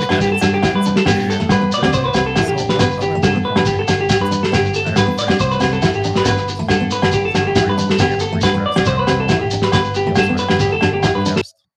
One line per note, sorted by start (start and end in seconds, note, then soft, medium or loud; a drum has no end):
0.00 0.20 B4 medium
0.09 0.39 G2 medium
0.09 0.28 D4 medium
0.09 snare medium
0.09 low agogo medium
0.20 0.32 G4 medium
0.20 kick medium
0.20 shekere medium
0.32 0.52 A4 medium
0.41 0.61 G2 medium
0.41 0.60 D4 medium
0.41 snare medium
0.41 low agogo medium
0.41 shekere medium
0.54 0.74 G4 medium
0.63 0.81 E4 medium
0.63 kick medium
0.63 snare medium
0.63 low agogo medium
0.63 shekere medium
0.75 1.04 G3 medium
0.75 0.96 B4 medium
0.85 1.04 D4 medium
0.85 shekere medium
0.96 1.07 A4 medium
0.96 snare medium
1.06 1.45 G2 medium
1.06 1.25 B3 medium
1.06 1.27 G4 medium
1.06 kick medium
1.06 snare medium
1.06 low agogo medium
1.06 shekere medium
1.20 shekere soft
1.30 1.50 A4 medium
1.30 shekere medium
1.39 1.58 A3 medium
1.39 snare soft
1.49 1.69 G3 medium
1.49 1.71 B4 medium
1.49 kick medium
1.49 snare medium
1.49 low agogo medium
1.49 shekere medium
1.62 1.79 B3 medium
1.72 1.93 D5 medium
1.72 shekere medium
1.82 1.92 D2 medium
1.82 2.02 C4 medium
1.82 snare medium
1.82 low agogo medium
1.93 2.13 C2 medium
1.93 2.04 C5 medium
1.93 kick medium
1.93 shekere medium
2.06 2.26 B4 medium
2.13 2.33 C2 medium
2.13 2.34 C4 medium
2.13 snare medium
2.13 low agogo medium
2.13 shekere medium
2.26 2.47 A4 medium
2.36 2.56 E4 medium
2.36 kick medium
2.36 snare medium
2.36 low agogo medium
2.36 shekere medium
2.47 2.76 A1 medium
2.47 2.68 G4 medium
2.57 2.77 D4 medium
2.57 shekere medium
2.69 2.79 B4 medium
2.69 snare medium
2.79 3.19 G1 medium
2.79 2.99 B3 medium
2.79 3.01 B4 medium
2.79 kick medium
2.79 snare medium
2.79 low agogo medium
2.79 shekere medium
2.91 shekere soft
3.01 3.22 G4 medium
3.01 shekere medium
3.15 3.32 A3 medium
3.23 3.43 G2 medium
3.23 3.44 A4 medium
3.23 kick medium
3.23 snare medium
3.23 low agogo medium
3.23 shekere medium
3.36 3.53 B3 medium
3.45 3.65 B4 medium
3.55 3.84 G1 medium
3.55 3.74 D4 medium
3.55 snare medium
3.55 low agogo medium
3.65 3.77 G4 medium
3.65 kick medium
3.65 shekere medium
3.79 3.99 A4 medium
3.87 4.08 G1 medium
3.87 4.06 D4 medium
3.87 snare medium
3.87 low agogo medium
3.87 shekere medium
4.01 4.21 G4 medium
4.09 kick medium
4.09 snare medium
4.09 low agogo medium
4.09 shekere medium
4.21 4.50 G2 medium
4.21 4.42 B4 medium
4.31 4.49 D4 medium
4.31 shekere medium
4.43 4.53 A4 medium
4.43 snare medium
4.52 4.92 G1 medium
4.52 4.70 B3 medium
4.52 4.74 G4 medium
4.52 kick medium
4.52 snare medium
4.52 low agogo medium
4.52 shekere loud
4.65 shekere soft
4.74 4.96 A4 medium
4.74 shekere medium
4.86 5.04 A3 medium
4.86 shekere soft
4.96 5.16 G2 medium
4.96 5.18 B4 medium
4.96 kick medium
4.96 snare medium
4.96 low agogo medium
4.96 shekere medium
5.07 5.25 B3 medium
5.18 5.39 D5 medium
5.18 shekere medium
5.28 5.39 G2 medium
5.28 5.47 C4 medium
5.28 snare medium
5.28 low agogo medium
5.28 shekere soft
5.39 5.59 C2 medium
5.39 5.51 C5 medium
5.39 kick medium
5.39 shekere medium
5.51 5.72 B4 medium
5.51 shekere soft
5.60 5.81 C2 medium
5.60 5.78 C4 medium
5.60 snare medium
5.60 low agogo medium
5.60 shekere medium
5.72 5.93 A4 medium
5.72 shekere soft
5.82 6.01 E4 medium
5.82 kick medium
5.82 snare medium
5.82 low agogo medium
5.82 shekere medium
5.93 6.23 G#1 medium
5.93 6.15 G4 medium
5.93 shekere soft
6.04 6.23 D4 medium
6.04 shekere medium
6.15 6.27 B4 medium
6.15 snare medium
6.15 shekere soft
6.25 6.65 G1 medium
6.25 6.44 B3 medium
6.25 6.48 B4 medium
6.25 kick medium
6.25 snare medium
6.25 low agogo medium
6.25 shekere medium
6.37 snare soft
6.37 shekere soft
6.48 muted clean electric guitar stroke medium
6.48 shekere medium
6.59 6.77 A3 medium
6.68 6.89 G2 medium
6.68 6.91 A4 medium
6.68 kick medium
6.68 snare medium
6.68 low agogo medium
6.68 shekere medium
6.80 6.99 B3 medium
6.90 7.13 B4 medium
6.90 shekere medium
7.02 7.31 G1 medium
7.02 7.21 D4 medium
7.02 snare medium
7.02 low agogo medium
7.12 7.24 G4 medium
7.12 kick medium
7.12 shekere medium
7.25 7.45 A4 medium
7.34 7.54 G1 medium
7.34 7.53 D4 medium
7.34 snare medium
7.34 low agogo medium
7.34 shekere medium
7.47 7.67 G4 medium
7.55 7.75 E4 medium
7.55 kick medium
7.55 snare medium
7.55 low agogo medium
7.55 shekere medium
7.67 7.96 G2 medium
7.67 7.89 B4 medium
7.78 7.96 D4 medium
7.78 shekere medium
7.90 8.00 A4 medium
7.90 snare medium
7.98 8.39 G1 medium
7.98 8.18 B3 medium
7.98 8.21 G4 medium
7.98 kick medium
7.98 snare medium
7.98 low agogo medium
7.98 shekere medium
8.11 shekere soft
8.20 8.42 A4 medium
8.20 shekere medium
8.33 8.50 A3 medium
8.41 8.63 G2 medium
8.41 8.64 B4 medium
8.41 kick medium
8.41 snare medium
8.41 low agogo medium
8.41 shekere medium
8.54 muted steel-string acoustic guitar stroke medium
8.66 8.86 D5 medium
8.76 8.86 B1 medium
8.76 8.94 C4 medium
8.76 snare medium
8.76 low agogo medium
8.85 9.06 C2 medium
8.85 8.98 C5 medium
8.85 kick medium
8.85 shekere medium
8.99 9.19 B4 medium
9.07 9.28 C2 medium
9.07 9.26 C4 medium
9.07 snare medium
9.07 low agogo medium
9.07 shekere medium
9.20 9.40 A4 medium
9.29 9.49 E4 medium
9.29 kick medium
9.29 snare medium
9.29 low agogo medium
9.29 shekere medium
9.41 9.71 G#1 medium
9.41 9.62 G4 medium
9.51 9.70 D4 medium
9.51 shekere medium
9.62 9.72 B4 medium
9.62 snare medium
9.72 10.12 G1 loud
9.72 9.92 B3 medium
9.72 9.94 B4 medium
9.72 kick medium
9.72 snare medium
9.72 low agogo medium
9.72 shekere medium
9.84 shekere soft
9.94 10.16 G4 medium
9.94 shekere medium
10.07 10.24 A3 medium
10.15 10.36 G2 medium
10.15 10.38 A4 medium
10.15 kick medium
10.15 snare medium
10.15 low agogo medium
10.15 shekere medium
10.29 10.46 B3 medium
10.37 10.59 B4 medium
10.37 shekere medium
10.49 10.79 G1 medium
10.49 10.68 D4 medium
10.49 snare medium
10.49 low agogo medium
10.59 10.71 G4 medium
10.59 kick medium
10.59 shekere medium
10.72 10.92 A4 medium
10.81 11.01 G1 medium
10.81 11.00 D4 medium
10.81 snare medium
10.81 low agogo medium
10.93 11.13 G4 medium
11.03 11.21 E4 medium
11.03 kick medium
11.03 snare medium
11.03 low agogo medium
11.03 shekere medium
11.15 11.41 G2 medium
11.15 11.35 B4 medium
11.26 11.41 D4 medium
11.26 shekere medium
11.36 11.41 A4 medium
11.36 snare medium